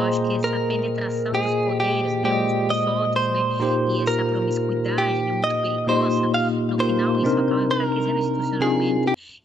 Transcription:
Already playing: tine electric piano A#2 A#3 G#4 C5 G5 A#5, clean electric guitar C5
0.00 tine electric piano D#5
0.44 clean electric guitar A#4
1.32 tine electric piano A#2 A#3 G#4 C5 D#5, clean electric guitar G#4
1.80 clean electric guitar G4
2.23 tine electric piano A#2 G#3 A#3 C5 D5, clean electric guitar G4
2.32 tine electric piano D#5
2.70 clean electric guitar D#5
3.16 clean electric guitar C5
3.59 tine electric piano A#2 A#3 D#4 F4 G4 C5
4.07 clean electric guitar A#4
4.98 clean electric guitar G4
5.44 clean electric guitar D#5
5.87 tine electric piano A#2 A#3 D#4 F4 G4 D#5, clean electric guitar C5
6.34 clean electric guitar F5
6.78 tine electric piano A#2 A#3 D#4 F4 G4 A#4, clean electric guitar C5
7.23 tine electric piano C3 C4 D4 D#4 A#4
7.71 clean electric guitar A#4
8.60 tine electric piano C3 C4 D4 D#4 F4, clean electric guitar G#4
9.07 clean electric guitar G4

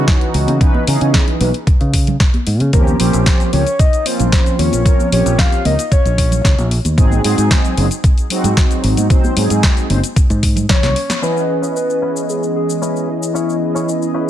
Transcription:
Already playing: analog polysynth E3 B3 C#4 D#4 F#4
0.08 kick, snare, closed hi-hat
0.21 closed hi-hat
0.34 fingered electric bass C#2, open hi-hat
0.48 fingered electric bass C#3, closed hi-hat, high conga
0.60 analog polysynth E3 B3 C#4 D#4 B4, kick, closed hi-hat
0.74 high conga
0.87 fingered electric bass C#3, analog polysynth E3 B3 C#4 D#4 G#4, open hi-hat
1.01 fingered electric bass C#3, closed hi-hat
1.14 kick, snare, closed hi-hat
1.28 closed hi-hat
1.40 fingered electric bass B1, analog polysynth E3 B3 C#4 D#4 B4, open hi-hat, high conga
1.54 closed hi-hat
1.67 kick, closed hi-hat
1.81 fingered electric bass C#3, closed hi-hat
1.94 kick, open hi-hat
2.07 closed hi-hat, low conga
2.20 kick, snare, closed hi-hat
2.34 closed hi-hat, high conga
2.47 fingered electric bass G#2, open hi-hat
2.60 fingered electric bass C#3, closed hi-hat, high conga
2.73 fingered electric bass D#2, analog polysynth F3 A#3 C4 C#4 G4, soft synth lead A#4, kick, closed hi-hat, shaker
2.87 high conga, shaker
2.99 fingered electric bass A#1, analog polysynth F3 A#3 C4 C#4 G4, soft synth lead C5, open hi-hat
3.13 fingered electric bass A#1, closed hi-hat, shaker
3.26 kick, snare, closed hi-hat, shaker
3.40 closed hi-hat, shaker
3.52 fingered electric bass C#2, analog polysynth F3 A#3 C4 C#4 G4, soft synth lead C#5, open hi-hat
3.67 closed hi-hat, shaker
3.79 soft synth lead D#5, kick, closed hi-hat, shaker
3.93 closed hi-hat, shaker
4.05 analog polysynth F3 A#3 C4 C#4 F4, soft synth lead C5, open hi-hat
4.20 fingered electric bass A#1, closed hi-hat, low conga, shaker
4.32 kick, snare, closed hi-hat, shaker
4.46 closed hi-hat, shaker
4.59 fingered electric bass D#2, soft synth lead C#5, open hi-hat
4.72 fingered electric bass A#1, closed hi-hat, high conga, shaker
4.85 analog polysynth F3 A#3 C4 C#4 A#4, kick, closed hi-hat, shaker
5.00 high conga, shaker
5.11 fingered electric bass A#1, analog polysynth F3 A#3 C4 C#4 G4, soft synth lead C#5, open hi-hat
5.26 fingered electric bass A#1, closed hi-hat, shaker
5.39 soft synth lead F5, kick, snare, closed hi-hat, shaker
5.52 closed hi-hat, shaker
5.64 fingered electric bass C#2, analog polysynth F3 A#3 C4 C#4 A#4, soft synth lead D#5, open hi-hat, high conga
5.79 closed hi-hat, shaker
5.92 soft synth lead C#5, kick, closed hi-hat, shaker
6.05 fingered electric bass A#1, closed hi-hat, shaker
6.18 kick, open hi-hat
6.31 closed hi-hat, low conga, shaker
6.45 fingered electric bass C#2, kick, snare, closed hi-hat, shaker
6.58 fingered electric bass A#1, closed hi-hat, high conga, shaker
6.71 open hi-hat
6.85 fingered electric bass D#2, closed hi-hat, high conga, shaker
6.97 fingered electric bass G#1, analog polysynth F#3 G#3 C4 D#4 G#4, kick, closed hi-hat, shaker
7.12 high conga, shaker
7.24 fingered electric bass G#2, analog polysynth F#3 G#3 C4 D#4 G#4, open hi-hat
7.38 fingered electric bass G#2, closed hi-hat, shaker
7.51 kick, snare, closed hi-hat, shaker
7.65 closed hi-hat, shaker
7.77 fingered electric bass F#1, analog polysynth F#3 G#3 C4 D#4 G#4, open hi-hat
7.91 closed hi-hat, shaker
8.04 kick, closed hi-hat, shaker
8.18 closed hi-hat, shaker
8.30 analog polysynth F#3 G#3 C4 D#4 F#4, open hi-hat
8.44 fingered electric bass G#2, closed hi-hat, low conga, shaker
8.57 kick, snare, closed hi-hat, shaker
8.71 closed hi-hat, shaker
8.84 fingered electric bass G#1, open hi-hat
8.97 fingered electric bass G#2, closed hi-hat, high conga, shaker
9.10 analog polysynth F#3 G#3 C4 D#4 C5, kick, closed hi-hat, shaker
9.24 high conga, shaker
9.36 fingered electric bass G#2, analog polysynth F#3 G#3 C4 D#4 G#4, open hi-hat
9.50 fingered electric bass G#2, closed hi-hat, shaker
9.63 kick, snare, closed hi-hat, shaker
9.77 closed hi-hat, shaker
9.89 fingered electric bass F#1, analog polysynth F#3 G#3 C4 D#4 C5, open hi-hat, high conga
10.04 closed hi-hat, shaker
10.16 kick, closed hi-hat, shaker
10.30 fingered electric bass G#2, closed hi-hat, shaker
10.43 kick, open hi-hat
10.56 closed hi-hat, low conga, shaker
10.69 soft synth lead C#5, kick, snare, closed hi-hat, high tom, shaker
10.83 fingered electric bass C2, snare, closed hi-hat, high conga, low conga, shaker
10.96 open hi-hat
11.10 snare, closed hi-hat, high conga, shaker
11.21 analog polysynth E3 B3 C#4 G#4 D#5, clean electric guitar C#4 E4 B4, soft synth lead B4, shaker
11.37 shaker
11.62 clean electric guitar C#4 E4 B4, shaker
11.76 soft synth lead B4, shaker
11.89 muted clean electric guitar stroke, shaker
12.02 clean electric guitar C#4 E4 B4
12.16 shaker
12.29 soft synth lead G#4, shaker
12.43 shaker
12.56 soft synth lead G#4
12.70 shaker
12.82 clean electric guitar C#4 E4 B4, shaker
12.96 shaker
13.09 soft synth lead E4
13.23 shaker
13.35 clean electric guitar C#4 E4 C#5, shaker
13.49 shaker
13.75 clean electric guitar C#4 E4 C#5, shaker
13.89 shaker
14.02 muted clean electric guitar stroke, shaker
14.14 clean electric guitar C#4 E4 B4

